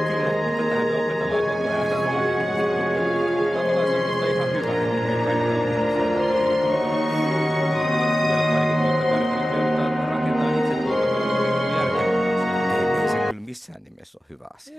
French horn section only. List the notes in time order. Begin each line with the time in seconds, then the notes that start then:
Already playing: C5
0.23 A#4
1.29 G#4
2.12 F#4
2.97 F4
3.54 C5
4.61 A#4
6.18 C5
6.70 C#5
7.73 D#5
8.79 C5
10.34 A#4
10.86 C5
11.91 A#4
13.05 G#4